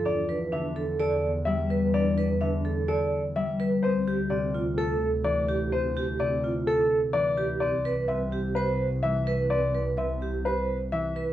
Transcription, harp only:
\new Staff \with { instrumentName = "Harp" } { \clef bass \time 4/4 \key c \major \tempo 4 = 127 r4 d2 g4~ | g4 d2 g4~ | g4 c2 e4~ | e4 c2 e4 |
r4 c2 e4~ | e4 c2 e4 | }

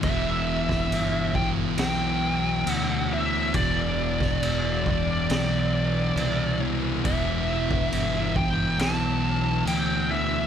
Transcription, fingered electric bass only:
\new Staff \with { instrumentName = "Fingered electric bass" } { \clef bass \time 4/4 \key e \minor \tempo 4 = 69 e,,4 g,,4 b,,4 d,4 | e,,4 e,,4 b,,4 c,4 | e,,4 g,,4 b,,4 d,4 | }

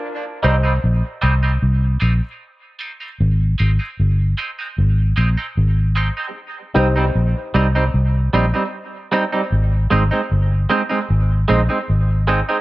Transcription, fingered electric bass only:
\new Staff \with { instrumentName = "Fingered electric bass" } { \clef bass \time 4/4 \key c \minor \tempo 4 = 76 r8 c,8 bes,,16 r16 c,8 c,8 bes,,16 r4 r16 | aes,,8 aes,,16 r16 g,,8 r8 aes,,8 bes,,16 r16 aes,,8. r16 | r8 c,8 bes,,16 r16 c,8 c,8 bes,,16 r4 r16 | aes,,8 aes,,16 r16 g,,8 r8 aes,,8 bes,,16 r16 aes,,8. r16 | }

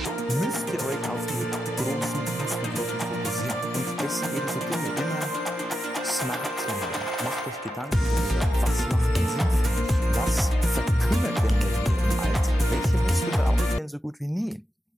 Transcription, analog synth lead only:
\new Staff \with { instrumentName = "Analog synth lead" } { \time 4/4 \key bes \major \tempo 4 = 122 bes'4. a'2 c''8~ | c''4. bes'4 d''4. | c''4. bes'8 c''4. bes'8 | c''4 c''4 c''8 c''8 r4 |
bes'4. a'2 c''8~ | c''4. bes'4 d''4. | c''4. bes'2 d''8 | }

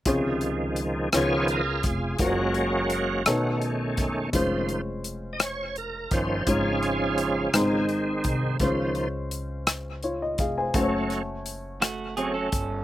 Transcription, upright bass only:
\new Staff \with { instrumentName = "Upright bass" } { \clef bass \time 6/8 \key des \major \tempo 4. = 56 des,4. des,4 f,,8 | ges,,4. ces,4 fes,,8 | f,,2~ f,,8 g,,8 | aes,,4. aes,,4 c,8 |
des,2~ des,8 f,,8 | ges,,2~ ges,,8 g,,8 | }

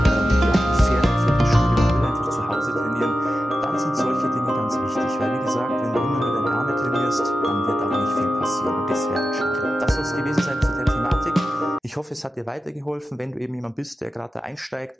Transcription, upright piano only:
<<
  \new Staff \with { instrumentName = "Upright piano" } { \time 4/4 \key ees \major \tempo 4 = 122 <c' ees' aes' c'' ees''>8 <c' ees' aes' c'' ees''>8 <c' ees' aes' c'' f''>8 <c' ees' aes' c'' ees''>8 <d' f' bes' c'' d''>8 <d' f' bes' c'' d''>8 <d' f' bes' c'' f''>8 <d' f' bes' c'' d''>8 | <d' ees' g' bes'>8 <d' ees' g' bes'>8 <d' ees' g' c''>8 <d' ees' g' bes'>8 <d' ees' g' bes'>8 <d' ees' g' c''>8 <d' ees' g' c''>8 <d' ees' g' c''>8 | <c' ees' g' c''>8 <c' ees' g' c''>8 <c' ees' g' c''>8 <c' ees' g' c''>8 <c' ees' g' c''>8 <c' ees' g' c''>8 <c' ees' g' c''>8 <c' ees' g' ees''>8 | <d' f' aes' bes'>8 <d' f' aes' c''>8 <d' f' aes' bes'>8 <d' f' aes' c''>8 <d' f' aes' c''>8 <d' f' aes' bes'>8 <d' f' aes' bes'>8 <d' f' aes' bes'>8 |
<c' ees' aes' c''>8 <c' ees' aes' c''>8 <c' ees' aes' c''>8 <c' ees' aes' bes'>8 <c' ees' aes' c''>8 <c' ees' aes' d''>8 <c' ees' aes' ees''>8 <c' ees' aes' c''>8 | <d' ees' g' bes'>8 <d' ees' g' bes'>8 <d' ees' g' c''>8 <d' ees' g' bes'>8 <d' ees' g' c''>8 <d' ees' g' bes'>8 <d' ees' g' c''>8 <d' ees' g' bes'>8 | }
  \new Staff \with { instrumentName = "Upright piano" } { \clef bass \time 4/4 \key ees \major c4. r2 r8 | <ees, bes,>1 | <c, g,>1 | <bes,, f,>1 |
<c, c>1 | <ees, bes,>1 | }
>>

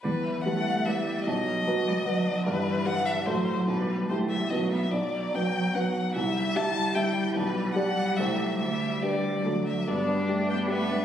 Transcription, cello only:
\new Staff \with { instrumentName = "Cello" } { \clef bass \time 3/4 \key e \minor \tempo 4 = 146 g8 e8 a4 g4 | fis4 fis8 g8 fis4 | e2 fis4 | g4 a8 g8 fis8 b8 |
\key g \major fis2. | g2.~ | g2. | g2 fis8 r8 |
g4 a8 b8 a8 g8 | }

